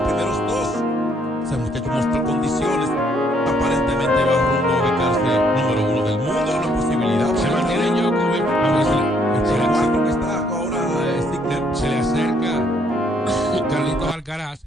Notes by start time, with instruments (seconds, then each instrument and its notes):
Already playing: lute G#2 G#3 C4 D#4, trombone G#2, viola C4
0.00 cornet F4
0.28 cornet F4
0.36 cornet F#4
0.56 cornet F4
0.73 trombone D#3, lute D#3 A#3 D#4, viola A#3, cornet F4
1.09 lute A#3 D#4, viola A#3, cornet D#4
1.85 lute D#3 A#3 D#4, trombone D#3, viola A#3, cornet D#4
2.23 viola A#3, cornet F#4
2.50 cornet F#4
2.61 viola C4, cornet G#4
2.88 cornet F#4
2.94 lute A#2 C#4 F4, trombone A#2, viola C#4, cornet F4
3.15 cornet G#4
3.31 lute C#4 F4, viola C#4, cornet A#4
4.02 trombone F2, lute G#3 C4 F4
4.06 lute F2, viola C4, cornet C5
4.26 cornet C5
4.63 cornet A#4
4.79 viola C4, cornet G#4
4.98 cornet F4
5.14 lute G#2 G#3 C4 D#4, trombone G#2, viola C4
5.18 cornet D#4
6.24 trombone D#3, lute D#3 A#3 D#4, viola C4, cornet D#4
6.47 cornet F4
6.64 viola A#3, cornet F#4
6.93 cornet F#4
7.01 lute F#3, trombone F#3, cornet G#4
7.29 cornet F#4
7.34 lute F3 G#3 C4 G#4
7.38 trombone F3, viola G#3, cornet F4
7.57 viola C4
7.75 viola A#3, cornet G#4
8.03 cornet G#4
8.11 viola G#3, cornet A#4
8.39 cornet G#4
8.44 lute G#2 G#3 C4 D#4, trombone G#2, viola C4, cornet D#4
8.83 viola C4, cornet F4
9.13 cornet F4
9.21 viola G#3, cornet F#4
9.41 cornet F4
9.56 lute D#3 A#3 D#4, trombone D#3, viola A#3, cornet F4
9.94 lute A#3 D#4, cornet D#4
10.70 trombone C#3, lute C#3, viola F3, cornet G#4
10.89 cornet A#4
11.07 lute C#4 F4
11.27 cornet G#4
11.44 viola F3, lute C#4 F4, cornet F4
11.61 cornet F4
11.80 lute D#3, trombone D#3, viola A#3, cornet F#4
12.16 lute A#3 D#4, cornet G#4
12.35 cornet F#4
12.52 lute F#2 A#3 D#4, trombone F#2, viola A#3, cornet D#4
12.89 lute G#2, trombone G#2, viola C4, cornet F4
13.09 cornet F#4
13.27 lute G#3 C4 D#4
13.46 cornet F4
13.64 lute C3 G#3 C4 D#4, trombone C3, viola C4, cornet D#4
13.81 cornet D#4
13.99 lute C#3, trombone C#3, viola C#4, cornet F4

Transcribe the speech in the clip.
primeros dos. O sea, el muchacho mostró condiciones. Aparentemente va rumbo a ubicarse número uno del mundo. Una posibilidad para Se el mantiene italiano. Djokovic, aunque Se se, le, este se cuatro que está ahora eh, Signer. se le acerca Carlitos Alcaraz.